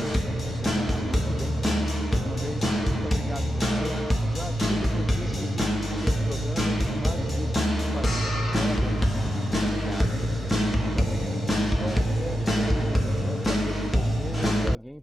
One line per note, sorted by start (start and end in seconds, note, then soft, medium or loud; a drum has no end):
0.04 snare soft
0.14 0.58 E1 medium
0.14 kick loud
0.14 closed hi-hat medium
0.39 closed hi-hat medium
0.64 0.86 E1 medium
0.64 snare loud
0.64 closed hi-hat medium
0.89 1.11 E1 medium
0.89 kick medium
0.89 closed hi-hat medium
1.13 1.36 D2 medium
1.13 kick loud
1.13 closed hi-hat medium
1.39 1.61 D2 medium
1.39 closed hi-hat medium
1.63 2.06 D2 medium
1.63 snare loud
1.63 closed hi-hat medium
1.88 closed hi-hat medium
2.12 2.56 E1 medium
2.12 kick loud
2.12 closed hi-hat medium
2.37 closed hi-hat medium
2.61 2.84 E1 medium
2.61 snare loud
2.61 closed hi-hat medium
2.86 3.08 E1 medium
2.86 kick medium
2.86 closed hi-hat medium
3.11 3.33 D2 medium
3.11 kick loud
3.11 closed hi-hat medium
3.35 3.58 D2 medium
3.35 closed hi-hat medium
3.60 4.04 B1 medium
3.60 snare loud
3.60 closed hi-hat medium
3.85 closed hi-hat medium
4.10 4.53 A1 medium
4.10 kick loud
4.10 closed hi-hat medium
4.35 closed hi-hat medium
4.59 4.81 A1 medium
4.59 snare loud
4.59 closed hi-hat medium
4.84 5.06 A1 medium
4.84 kick medium
4.84 closed hi-hat soft
5.09 5.30 G1 medium
5.09 kick loud
5.09 closed hi-hat medium
5.33 5.55 G2 medium
5.33 closed hi-hat soft
5.57 6.01 G1 medium
5.57 snare loud
5.57 closed hi-hat medium
5.82 closed hi-hat medium
5.96 snare soft
6.07 6.50 A1 medium
6.07 kick loud
6.07 closed hi-hat medium
6.31 closed hi-hat medium
6.56 6.78 A1 medium
6.56 snare loud
6.56 closed hi-hat medium
6.80 7.03 F1 medium
6.80 kick medium
6.80 closed hi-hat medium
7.05 7.27 E1 medium
7.05 kick loud
7.05 closed hi-hat medium
7.29 7.51 D2 medium
7.29 closed hi-hat medium
7.54 8.05 D2 medium
7.54 snare loud
7.54 closed hi-hat medium
7.79 closed hi-hat medium
8.03 8.47 A1 medium
8.03 kick loud
8.03 crash loud
8.53 8.75 A1 medium
8.53 snare loud
8.53 open hi-hat medium
8.77 8.99 A1 medium
8.77 kick medium
9.02 9.24 G1 medium
9.02 kick loud
9.02 open hi-hat medium
9.27 9.49 G2 medium
9.51 9.94 G1 medium
9.51 snare loud
9.51 open hi-hat medium
9.90 snare soft
10.00 10.44 A1 medium
10.00 kick loud
10.00 open hi-hat medium
10.49 10.71 A1 medium
10.49 snare loud
10.49 open hi-hat medium
10.74 10.96 A1 medium
10.74 kick medium
10.98 11.20 G1 medium
10.98 kick loud
10.98 open hi-hat medium
11.23 11.45 G2 medium
11.47 11.91 G1 medium
11.47 snare loud
11.47 open hi-hat medium
11.72 kick medium
11.86 snare soft
11.97 12.40 A1 medium
11.97 kick loud
11.97 open hi-hat medium
12.46 12.69 A1 medium
12.46 snare loud
12.46 open hi-hat medium
12.70 12.92 A1 medium
12.70 kick medium
12.95 13.17 G1 loud
12.95 kick loud
12.95 open hi-hat medium
13.20 13.42 G2 medium
13.44 13.87 G1 medium
13.44 snare loud
13.44 open hi-hat medium
13.93 14.36 A1 loud
13.93 kick loud
13.93 open hi-hat medium
14.33 snare soft
14.42 14.64 A1 medium
14.42 snare loud
14.42 open hi-hat medium
14.67 14.75 A1 medium
14.67 kick medium